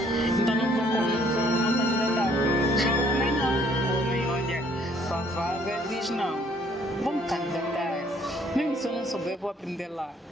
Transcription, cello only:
X:1
M:6/8
L:1/8
Q:3/8=51
K:F
V:1 name="Cello"
_E,,3 E,,3 | _D,,3 C,,3 | F,,2 F G3 | F E D E C2 |]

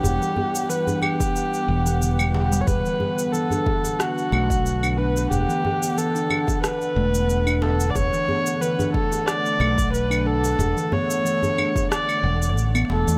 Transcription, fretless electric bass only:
X:1
M:4/4
L:1/16
Q:"Swing 16ths" 1/4=91
K:Bm
V:1 name="Fretless electric bass" clef=bass
E,,, z8 z E,,,6 | E,,, z8 z B,,,6 | E,,, z8 z E,,,6 | E,,, z8 z B,,,6 |
E,,, z8 z E,,,2 A,,,2 E,,, E,, |]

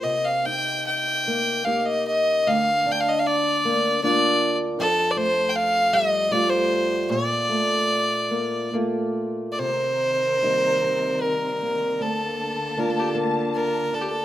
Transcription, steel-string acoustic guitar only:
X:1
M:3/4
L:1/8
Q:1/4=76
K:Cdor
V:1 name="Steel-string acoustic guitar"
C, E2 B, [B,EG]2 | D,, D2 B, [B,DF]2 | F,, A,2 G, [G,A,F]2 | B,, A,2 B, [A,B,F]2 |
C,2 [G,B,E] G,2 B, | D,,2 [B,DF] B,2 D |]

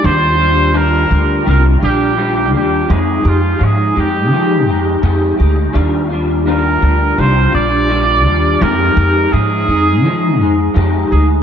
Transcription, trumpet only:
X:1
M:4/4
L:1/8
Q:"Swing 16ths" 1/4=84
K:Eb
V:1 name="Trumpet"
c2 B2 B G2 G | A F A G3 z2 | z2 B2 c d3 | B2 A4 z A |]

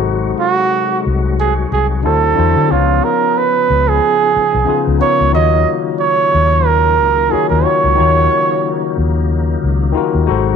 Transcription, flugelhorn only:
X:1
M:4/4
L:1/16
Q:"Swing 16ths" 1/4=91
K:Ebm
V:1 name="Flugelhorn"
z2 G4 z2 A2 A2 =A4 | F2 B2 c3 A6 z d2 | e2 z2 d4 B4 A B d2- | d6 z8 z2 |]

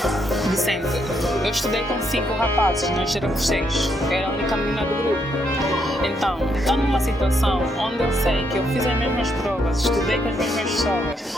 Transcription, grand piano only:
X:1
M:4/4
L:1/16
Q:"Swing" 1/4=151
K:Ab
V:1 name="Grand piano"
[EFAce] z [EFAce]2 z [EFAce]2 z [EFAce] z [EFAce] z [EFAcf]2 z2 | [EFAce] z [EFAce]2 z [EFAce]2 z [EFAce] z [EFAce] z [EFAcf]2 z2 | [D_FABd] z [DFABe]2 z [DFABd]2 z [DFAB_f] z [DFABd] z [DFABf]2 z2 | [DEABd] z [DEABd]2 z [DEABd]2 z [DEGBd] z [DEGBd] z [DEGBc]2 z2 |
[CEGAc] z [CEGAB]2 z [CEGAe]2 z [CEGAc] z [CEGAc] z [CEGAc]2 z2 | [CEF=Ac] z [CEFAc]2 z [CEFAe]2 z [CEFAe] z [CEFAc] z [CEFAe]2 z2 | [B,=DFAB] z [B,DFAB]2 z [B,DFAc]2 z [B,DFAc] z [B,DFAB] z [B,DFAB]2 z2 |]
V:2 name="Grand piano" clef=bass
A,,6 z8 z2 | z16 | _F,6 z8 z2 | E,6 z2 E,6 z2 |
A,,6 z8 z2 | z16 | B,,6 z8 z2 |]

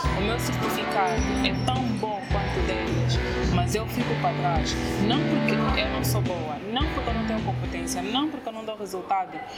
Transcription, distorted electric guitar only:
X:1
M:4/4
L:1/8
Q:1/4=107
K:Em
V:1 name="Distorted electric guitar" clef=bass
[E,,B,,E,]2 [D,A,D]2 [C,G,C] [E,,B,,] z2 | [E,,B,,E,] [A,,E,A,] [E,,B,,] [B,,F,B,] [E,,B,,] z [G,,D,G,]2 | [E,,B,,E,]2 [D,A,D]2 [C,G,C] [E,,B,,] z2 | [E,,B,,E,] [A,,E,A,] [E,,B,,] [C,G,C]2 [E,,B,,E,]3 |]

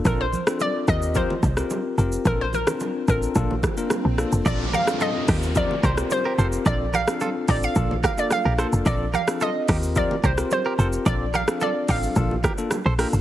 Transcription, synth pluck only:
X:1
M:4/4
L:1/16
Q:1/4=109
K:Bb
V:1 name="Synth pluck"
B c3 d2 e2 c6 z2 | B c B4 B8 z2 | d2 f2 e4 d2 c2 c3 z | d2 f4 d f3 f d f3 z |
d2 f2 e4 d2 c2 c3 z | d2 f2 d2 f6 z4 |]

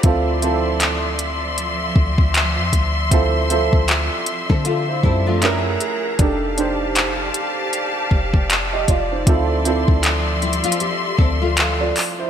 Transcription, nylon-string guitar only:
X:1
M:4/4
L:1/16
Q:"Swing 16ths" 1/4=78
K:Dm
V:1 name="Nylon-string guitar"
z16 | z6 z [CA] [A,F]2 [G,E] [F,D]2 z3 | z16 | z6 [G,E] [A,F] G2 [CA] [A,F]4- [A,F] |]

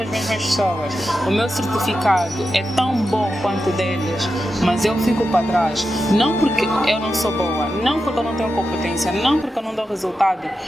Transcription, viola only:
X:1
M:12/8
L:1/16
Q:3/8=52
K:Dphr
V:1 name="Viola"
C D C D C D C D C D C D C D C D C D C D C D C D | A, D A, D A, D A, D A, D A, D E D E D E D E D E D E D |]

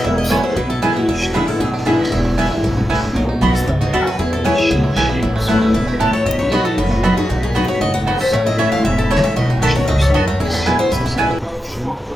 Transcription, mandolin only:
X:1
M:4/4
L:1/8
Q:1/4=232
K:E
V:1 name="Mandolin"
z2 [B,EBg] z3 [B,EBg] z | z2 [=DGeb] z3 [DGeb] z | z2 [B,EBg] z3 [B,EBg] z | z2 [B,Fdb] z3 [B,Fdb] z |
z2 [B,EBg] z3 [B,EBg] z | z2 [B,EBa] z3 [B,EBa] z | z2 [B,Fdb] z3 [B,Fdb] z | z2 [B,Fdb] z3 [B,Fdb] z |
z2 [A,Eca] z3 [A,Eca] z | z2 [B,Fda] z3 [B,Fda] z | z2 [B,EBg] z3 [B,EBg] z |]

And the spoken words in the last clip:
alguém que está na, na universidade A, B, X, Y, whatever, e ele acabou de sair uma instituição, já é licenciado profissão,